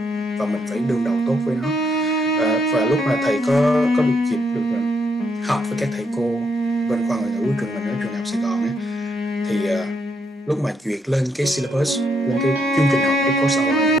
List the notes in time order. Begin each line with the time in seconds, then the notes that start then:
Already playing: G#3
0.74 A#3
1.63 D#4
2.99 C#4
3.43 B3
4.32 A#3
5.20 G#3
6.10 A#3
7.44 G#3
8.32 A#3
8.77 G#3
11.43 F#3
11.88 A#3 C#4
12.33 C#4
12.56 D#4
12.78 C#4
13.23 C#4
13.67 D#4